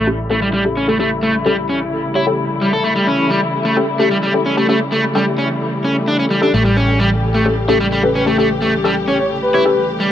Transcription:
Already playing: fingered electric bass A1, string section C#3 E3 G3 A3 E4
0.07 synth stab C#4 G4 A4
0.30 overdriven electric guitar A3, synth stab C#4 G4 A4
0.42 overdriven electric guitar G3
0.53 overdriven electric guitar G3
0.65 synth stab C#4 G4 A4
0.77 overdriven electric guitar C#4
0.88 overdriven electric guitar A3, synth stab C#4 G4 A4
0.99 overdriven electric guitar A3, synth stab C#4 G4 A4
1.23 overdriven electric guitar A3
1.46 overdriven electric guitar G3, synth stab C#4 G4 A4
1.69 overdriven electric guitar C#4
2.15 synth stab C#4 G4 C#5, overdriven electric guitar E4
2.27 synth stab C#4 G4 A4
2.61 overdriven electric guitar G3
2.73 overdriven electric guitar A4
2.84 overdriven electric guitar A3
2.96 overdriven electric guitar G3
3.07 overdriven electric guitar C#4
3.30 overdriven electric guitar G3
3.65 overdriven electric guitar A3
3.77 synth stab C#4 G4 A4
3.99 overdriven electric guitar A3, synth stab C#4 G4 A4
4.11 overdriven electric guitar G3
4.23 overdriven electric guitar G3
4.34 synth stab C#4 G4 A4
4.46 overdriven electric guitar C#4
4.57 overdriven electric guitar A3, synth stab C#4 G4 A4
4.69 overdriven electric guitar A3, synth stab C#4 G4 A4
4.92 overdriven electric guitar A3
5.15 overdriven electric guitar G3, synth stab C#4 G4 A4
5.38 overdriven electric guitar C#4
5.84 overdriven electric guitar C#4
6.08 overdriven electric guitar D4
6.19 overdriven electric guitar C#4
6.31 overdriven electric guitar G3
6.42 synth stab C#4 G4 A4, overdriven electric guitar D4
6.54 fingered electric bass A1, overdriven electric guitar A3, string section G4
6.65 overdriven electric guitar G3
6.77 overdriven electric guitar C#4
6.99 overdriven electric guitar G3
7.34 overdriven electric guitar A3
7.46 synth stab C#4 G4 A4
7.68 overdriven electric guitar A3, synth stab C#4 G4 A4
7.80 overdriven electric guitar G3
7.92 overdriven electric guitar G3
8.03 synth stab C#4 G4 A4, soft synth lead B4
8.15 overdriven electric guitar C#4, soft synth lead B4
8.26 overdriven electric guitar A3, synth stab C#4 G4 A4
8.38 overdriven electric guitar A3, synth stab C#4 G4 A4
8.62 overdriven electric guitar A3
8.84 overdriven electric guitar G3, synth stab C#4 G4 A4
9.07 overdriven electric guitar C#4, soft synth lead C#5
9.19 soft synth lead C#5
9.42 soft synth lead B4
9.54 synth stab C#4 G4 C#5, overdriven electric guitar E4
9.65 synth stab C#4 G4 A4
10.00 overdriven electric guitar G3

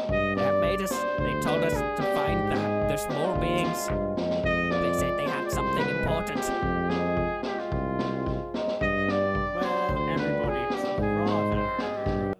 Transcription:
Already playing: hammered dulcimer G#3
0.09 tuba G2, cornet D#5, kick
0.35 hammered dulcimer B3 D4, cornet D5, snare
0.50 hammered dulcimer G3 B3 D4
0.64 kick
0.91 hammered dulcimer G3 B3 D4, cornet C5, snare
1.05 snare
1.18 tuba D2, cornet C5, kick
1.45 hammered dulcimer B3 D4, cornet B4, snare
1.58 hammered dulcimer G3 B3 D4
1.72 cornet G#4, kick, snare
1.98 hammered dulcimer G3 B3 D4, cornet G4, snare
2.14 snare
2.27 tuba G#2, kick
2.52 hammered dulcimer C4 D#4, snare
2.58 cornet G#4
2.67 hammered dulcimer G#3 C4 D#4
2.82 kick
3.07 hammered dulcimer G#3 C4 D4, cornet G4, snare
3.22 cornet F4, snare
3.35 tuba D#2, kick
3.61 hammered dulcimer C4 F4, snare
3.74 hammered dulcimer G#3 C4 D#4
3.89 tuba G2, kick
4.16 tuba F2, hammered dulcimer G#3 C4 D#4, snare
4.30 snare
4.43 tuba F2, cornet D#5, kick
4.70 hammered dulcimer C4 F4, cornet D5, snare
4.84 hammered dulcimer G#3 C4 F4, snare
4.98 kick
5.26 hammered dulcimer G#3 C4 F4, cornet C5, snare
5.39 snare
5.46 cornet D5
5.53 tuba C2, cornet C5, kick
5.65 snare
5.78 hammered dulcimer C4, cornet B4, snare
5.83 hammered dulcimer G4
5.95 hammered dulcimer G#3 C4 G#4
6.07 cornet G#4, kick
6.35 hammered dulcimer G#3 C4 F4, cornet G4, snare
6.49 snare
6.62 tuba F2, kick
6.89 hammered dulcimer C4 D#4, cornet G#4, snare
7.05 hammered dulcimer G#3 C4 F4
7.17 kick
7.43 hammered dulcimer G#3 C4 F4, cornet G4, snare
7.58 cornet F4, snare
7.72 tuba C2, kick
7.99 hammered dulcimer C4 F4, snare
8.15 hammered dulcimer G#3 C4 F4
8.26 kick, snare
8.54 hammered dulcimer G#3 C4 D#4, snare
8.68 snare
8.81 tuba G2, cornet D#5, kick
9.08 hammered dulcimer D4 G4, cornet D5, snare
9.22 hammered dulcimer B3 D4 G4
9.35 kick
9.61 hammered dulcimer B3 D4 G4, cornet C5, snare
9.75 snare
9.89 tuba D2, kick
9.94 cornet C5
10.16 hammered dulcimer D4 G4, cornet B4, snare
10.32 hammered dulcimer B3 D4 F4
10.44 kick
10.48 cornet G#4
10.70 hammered dulcimer B3 D4 G4, cornet G4, snare
10.83 snare
10.98 tuba G#2, cornet G#4, kick
11.26 hammered dulcimer D#4 G#4, cornet C5, snare
11.40 hammered dulcimer C4 D#4 G#4
11.52 cornet C5, kick
11.78 hammered dulcimer C4 D#4 G#4, cornet G#4, snare
11.93 cornet G4, snare
12.06 tuba G2, kick, snare

